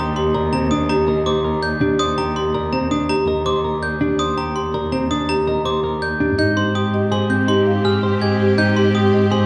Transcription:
0.00 6.27 D#2 medium
0.00 0.22 G4 medium
0.00 0.22 A#5 medium
0.16 0.40 G4 medium
0.16 0.40 C6 medium
0.35 0.59 A#4 medium
0.35 0.59 D5 loud
0.53 0.71 C4 medium
0.53 0.77 C5 medium
0.53 0.77 A#5 medium
0.71 0.95 D4 loud
0.71 0.95 D#6 medium
0.89 1.13 G4 loud
0.89 1.13 A#5 loud
1.07 1.26 A#4 medium
1.07 1.32 D#5 medium
1.26 1.50 G4 medium
1.26 1.44 C5 loud
1.26 1.50 D6 medium
1.44 1.68 A#4 medium
1.63 1.87 D5 medium
1.63 1.87 G6 medium
1.81 2.05 D4 loud
1.81 2.05 G4 medium
1.99 2.23 C5 medium
1.99 2.23 D5 loud
1.99 2.23 D#6 loud
2.18 2.42 G4 medium
2.18 2.42 A#5 medium
2.36 2.60 G4 medium
2.36 2.60 C6 medium
2.54 2.78 A#4 medium
2.54 2.78 D5 medium
2.73 2.91 C4 medium
2.73 2.96 C5 medium
2.73 2.96 A#5 medium
2.91 3.15 D4 medium
2.91 3.15 D#6 medium
3.09 3.33 G4 loud
3.09 3.33 A#5 loud
3.28 3.45 A#4 medium
3.28 3.51 D#5 medium
3.46 3.70 G4 medium
3.46 3.64 C5 medium
3.46 3.70 D6 medium
3.64 3.88 A#4 medium
3.83 4.06 D5 medium
3.83 4.06 G6 medium
4.01 4.25 D4 loud
4.01 4.25 G4 medium
4.19 4.43 C5 medium
4.19 4.43 D5 medium
4.19 4.43 D#6 medium
4.37 4.61 G4 medium
4.37 4.61 A#5 medium
4.56 4.80 G4 medium
4.56 4.79 C6 medium
4.74 4.98 A#4 medium
4.74 4.98 D5 medium
4.92 5.10 C4 medium
4.92 5.16 C5 medium
4.92 5.16 A#5 medium
5.11 5.34 D4 loud
5.11 5.34 D#6 medium
5.29 5.53 G4 medium
5.29 5.53 A#5 medium
5.47 5.65 A#4 medium
5.47 5.71 D#5 medium
5.65 5.89 G4 medium
5.65 5.83 C5 medium
5.65 5.89 D6 medium
5.84 6.07 A#4 medium
6.02 6.26 D5 medium
6.02 6.26 G6 medium
6.20 6.38 D4 medium
6.20 6.44 G4 medium
6.38 9.46 G#2 medium
6.38 9.46 C4 medium
6.38 6.62 D#4 medium
6.38 9.46 G4 medium
6.38 6.52 G4 soft
6.38 6.62 D#5 medium
6.38 6.62 G6 medium
6.57 6.70 G4 soft
6.57 6.81 C5 medium
6.57 6.81 C6 medium
6.75 6.99 G4 medium
6.75 6.88 G4 medium
6.75 6.99 D#6 medium
6.94 7.06 G4 medium
6.94 7.17 D#5 medium
7.12 7.24 G4 medium
7.12 7.35 G#4 medium
7.12 7.36 C5 medium
7.12 7.36 C6 medium
7.30 7.54 C4 medium
7.30 7.43 G4 medium
7.30 7.54 G6 medium
7.48 7.72 D#4 medium
7.48 7.72 G4 medium
7.48 7.61 G4 medium
7.48 7.72 C6 medium
7.67 7.80 G4 medium
7.67 7.90 F5 medium
7.85 8.09 G4 medium
7.85 7.98 G4 medium
7.85 8.03 G#4 medium
7.85 8.09 F6 medium
8.03 8.16 G4 medium
8.03 8.21 C5 medium
8.22 8.35 G4 medium
8.22 8.45 G#4 medium
8.22 8.45 D#5 medium
8.22 8.45 G#6 medium
8.40 8.64 G4 medium
8.40 8.53 G4 medium
8.58 8.82 D#4 medium
8.58 8.71 G4 medium
8.58 8.82 D#5 medium
8.58 8.82 G6 medium
8.76 8.90 G4 medium
8.76 9.00 C5 medium
8.76 9.00 C6 medium
8.95 9.18 G4 medium
8.95 9.19 G4 medium
8.95 9.08 G4 medium
8.95 9.18 D#6 medium
9.13 9.26 G4 medium
9.13 9.37 D#5 medium
9.31 9.45 G4 medium
9.31 9.46 G#4 medium
9.31 9.46 C5 medium
9.31 9.46 C6 medium

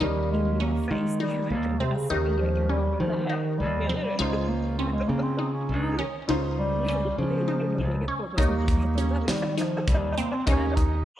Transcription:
0.00 0.79 D#2 medium
0.00 2.06 D#3 medium
0.00 0.31 G3 medium
0.00 2.06 A#3 medium
0.00 2.07 C#4 medium
0.00 0.32 D#4 medium
0.00 2.07 G4 medium
0.31 0.62 G#3 medium
0.60 0.92 A#3 medium
0.60 0.92 C#4 medium
0.90 1.52 D#3 loud
0.90 1.20 G#3 medium
1.20 1.48 G3 medium
1.20 1.52 D#4 medium
1.50 1.76 D#2 medium
1.50 1.81 A#3 medium
1.79 1.96 C3 medium
1.79 1.96 C4 medium
1.94 2.11 C#3 medium
2.09 2.88 D#2 medium
2.09 2.38 D#3 medium
2.09 4.15 D#3 medium
2.09 4.16 A#3 medium
2.09 4.16 C#4 medium
2.09 2.42 D#4 medium
2.09 4.16 G4 medium
2.39 2.67 F3 medium
2.69 2.98 G3 medium
2.69 3.01 C#4 medium
2.99 3.62 D#3 loud
2.99 3.30 F3 medium
3.29 3.60 D#3 medium
3.29 3.61 D#4 medium
3.58 3.86 D#2 medium
3.58 3.89 G3 medium
3.88 4.05 F3 medium
3.88 4.05 C4 medium
4.03 4.18 G3 medium
4.18 4.97 C#2 medium
4.18 6.24 C#3 medium
4.18 4.50 G#3 medium
4.18 6.25 C#4 medium
4.18 4.51 D#4 medium
4.18 6.25 F4 medium
4.18 6.25 C5 medium
4.48 4.78 A#3 medium
4.78 4.95 C4 medium
4.78 5.11 C#4 medium
4.93 5.09 G#3 medium
5.08 5.71 C#3 loud
5.08 5.24 A#3 loud
5.23 5.53 C4 loud
5.39 5.71 D#4 medium
5.53 5.85 C#4 medium
5.69 5.95 C#2 medium
5.83 5.98 D#4 medium
5.99 6.05 D#3 medium
5.99 6.15 C#4 medium
6.28 7.06 C#2 medium
6.28 8.33 C#3 medium
6.28 8.34 C#4 medium
6.28 6.60 D#4 medium
6.28 8.34 F4 medium
6.28 8.35 C5 medium
6.58 7.14 G3 loud
6.88 7.20 C#4 medium
7.18 7.80 C#3 medium
7.18 8.04 F3 loud
7.48 7.80 D#4 medium
7.78 8.04 C#2 medium
8.08 8.24 C#4 medium
8.37 9.16 D#2 medium
8.37 10.42 D#3 medium
8.37 9.24 A#3 medium
8.37 10.43 D#4 medium
8.37 8.70 D#4 medium
8.37 10.43 G4 medium
8.37 10.43 C#5 medium
8.37 kick loud
8.37 closed hi-hat medium
8.68 kick medium
8.68 closed hi-hat medium
8.98 9.29 C#4 medium
8.98 closed hi-hat medium
9.28 9.89 D#3 loud
9.28 9.55 G3 medium
9.28 snare loud
9.28 closed hi-hat medium
9.57 9.90 F3 medium
9.57 9.89 D#4 medium
9.57 snare soft
9.57 closed hi-hat medium
9.88 10.13 D#2 medium
9.88 10.20 G3 medium
9.88 kick loud
9.88 closed hi-hat medium
10.18 10.34 A#3 medium
10.18 10.33 C4 medium
10.18 closed hi-hat medium
10.32 10.46 C4 medium
10.46 11.04 D#2 medium
10.46 11.04 D#3 medium
10.46 10.78 C#4 loud
10.46 11.04 D#4 medium
10.46 10.79 D#4 medium
10.46 11.04 G4 medium
10.46 11.04 C#5 medium
10.46 kick loud
10.46 closed hi-hat medium
10.76 11.04 D#4 medium
10.76 kick medium
10.76 closed hi-hat medium

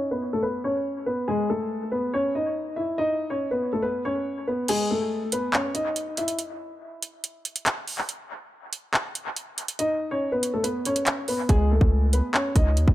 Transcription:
0.11 0.31 B3 medium
0.11 0.31 B4 medium
0.33 0.43 A3 medium
0.33 0.43 A4 medium
0.43 0.63 B3 medium
0.43 0.62 B4 medium
0.64 1.05 C#4 medium
0.64 1.04 C#5 medium
1.06 1.27 B3 medium
1.06 1.26 B4 medium
1.28 1.48 G#3 medium
1.28 1.48 G#4 medium
1.50 1.90 A3 medium
1.50 1.89 A4 medium
1.92 2.12 B3 medium
1.92 2.11 B4 medium
2.14 2.34 C#4 medium
2.14 2.33 C#5 medium
2.35 2.75 D#4 medium
2.35 2.75 D#5 medium
2.76 2.97 E4 medium
2.76 2.96 E5 medium
2.98 3.29 D#4 medium
2.98 3.28 D#5 medium
3.30 3.50 C#4 medium
3.30 3.50 C#5 medium
3.51 3.71 B3 medium
3.51 3.71 B4 medium
3.73 3.83 A3 medium
3.73 3.83 A4 medium
3.82 4.03 B3 medium
3.82 4.03 B4 medium
4.05 4.45 C#4 medium
4.05 4.45 C#5 medium
4.47 4.67 B3 medium
4.47 4.67 B4 medium
4.68 4.89 G#3 medium
4.68 4.88 G#4 loud
4.68 closed hi-hat medium
4.68 crash medium
4.91 5.31 A3 medium
4.91 5.30 A4 medium
5.32 5.53 B3 medium
5.32 5.52 B4 medium
5.32 closed hi-hat medium
5.53 5.73 C#4 medium
5.53 5.73 C#5 medium
5.53 clap loud
5.74 6.15 D#4 medium
5.74 6.15 D#5 medium
5.74 closed hi-hat medium
5.96 closed hi-hat medium
6.17 6.38 E4 medium
6.17 6.37 E5 medium
6.17 closed hi-hat medium
6.28 closed hi-hat medium
6.39 closed hi-hat medium
7.03 closed hi-hat medium
7.24 closed hi-hat medium
7.45 closed hi-hat medium
7.56 closed hi-hat medium
7.66 clap loud
7.66 closed hi-hat medium
7.88 open hi-hat medium
7.98 clap medium
8.09 closed hi-hat medium
8.73 closed hi-hat medium
8.94 clap loud
9.15 closed hi-hat medium
9.36 closed hi-hat medium
9.58 closed hi-hat medium
9.68 closed hi-hat medium
9.79 10.09 D#4 medium
9.79 10.09 D#5 medium
9.79 closed hi-hat medium
10.11 10.31 C#4 medium
10.11 10.31 C#5 medium
10.32 10.52 B3 medium
10.32 10.52 B4 medium
10.43 closed hi-hat medium
10.54 10.64 A3 medium
10.54 10.63 A4 medium
10.64 10.84 B3 medium
10.64 10.84 B4 medium
10.64 closed hi-hat medium
10.85 11.26 C#4 medium
10.85 11.26 C#5 medium
10.85 closed hi-hat medium
10.96 closed hi-hat medium
11.06 clap loud
11.06 closed hi-hat medium
11.28 11.48 B3 medium
11.28 11.48 B4 medium
11.28 open hi-hat medium
11.49 11.80 C#2 loud
11.49 11.70 G#3 medium
11.49 11.69 G#4 loud
11.49 kick loud
11.49 closed hi-hat medium
11.71 12.11 A3 medium
11.71 12.11 A4 medium
11.81 12.22 C#2 loud
11.81 kick loud
12.13 12.33 B3 medium
12.13 12.33 B4 medium
12.13 closed hi-hat medium
12.34 12.54 C#4 medium
12.34 12.54 C#5 medium
12.34 clap loud
12.55 12.78 C#2 loud
12.55 12.95 D#4 medium
12.55 12.95 D#5 medium
12.55 kick loud
12.55 closed hi-hat medium
12.77 12.87 D#2 loud
12.77 closed hi-hat medium
12.88 12.95 C#2 loud
12.88 kick medium

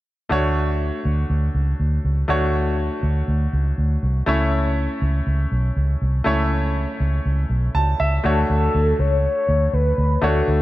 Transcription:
0.29 0.90 D2 medium
0.29 2.24 A3 medium
0.29 2.25 D4 medium
0.29 2.25 F#4 medium
0.29 2.26 C#5 medium
1.05 1.23 D2 medium
1.30 1.48 D2 medium
1.54 1.72 C#2 medium
1.80 1.97 D2 medium
2.05 2.22 C#2 medium
2.28 2.88 D2 medium
2.28 4.23 A3 medium
2.28 4.23 D4 medium
2.28 4.24 F#4 medium
2.28 4.24 C#5 medium
3.03 3.21 D2 medium
3.28 3.46 D2 medium
3.53 3.71 C#2 medium
3.78 3.96 D2 medium
4.03 4.21 C2 medium
4.26 4.86 C#2 medium
4.26 6.21 A3 medium
4.26 6.22 C#4 medium
4.26 6.22 E4 medium
4.26 6.22 C#5 medium
5.02 5.20 C#2 medium
5.27 5.45 C#2 medium
5.52 5.69 B1 medium
5.76 5.94 C#2 medium
6.02 6.19 C2 medium
6.24 6.85 C#2 medium
6.24 8.19 A3 medium
6.24 8.20 C#4 medium
6.24 8.20 E4 medium
6.24 8.21 C#5 medium
7.00 7.18 C#2 medium
7.26 7.43 C#2 medium
7.50 7.68 B1 medium
7.75 7.92 C#2 medium
7.75 7.98 A5 medium
8.00 8.18 C#2 medium
8.00 8.47 E5 medium
8.24 8.42 D2 medium
8.24 10.18 A3 medium
8.24 10.19 D4 medium
8.24 10.19 F#4 medium
8.24 8.48 A4 medium
8.24 10.19 C#5 medium
8.49 8.67 D2 medium
8.49 9.01 A4 medium
8.75 8.92 D2 loud
8.99 9.26 C#2 medium
8.99 9.75 C#5 loud
9.49 9.66 D2 medium
9.73 9.91 D2 medium
9.73 10.26 B4 loud
9.98 10.16 D2 medium
10.22 10.40 D2 loud
10.22 10.62 A3 medium
10.22 10.62 D4 medium
10.22 10.62 F#4 medium
10.22 10.62 A4 medium
10.22 10.62 C#5 medium
10.48 10.62 D2 medium

